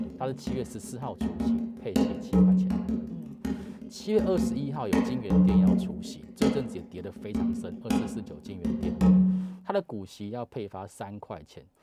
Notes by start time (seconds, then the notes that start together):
0.10 high conga
0.29 high conga
0.47 high conga
0.66 high conga
0.84 high conga
1.02 high conga
1.21 high conga
1.40 high conga
1.58 high conga
1.77 high conga
1.96 high conga
2.15 high conga
2.33 high conga, low conga
2.52 high conga
2.70 high conga
2.89 high conga
3.07 high conga
3.26 high conga
3.45 high conga
3.63 high conga
3.81 high conga
4.00 high conga
4.19 high conga
4.37 high conga
4.56 high conga
4.74 high conga
4.93 high conga
5.12 high conga
5.30 high conga, low conga
5.49 high conga, low conga
5.67 high conga
6.05 high conga
6.23 high conga
6.42 high conga
6.60 high conga
6.79 high conga
6.98 high conga
7.16 high conga
7.35 high conga
7.53 high conga
7.72 high conga
7.90 high conga
8.09 high conga
8.27 high conga
8.46 high conga
8.65 high conga
8.83 high conga
9.01 low conga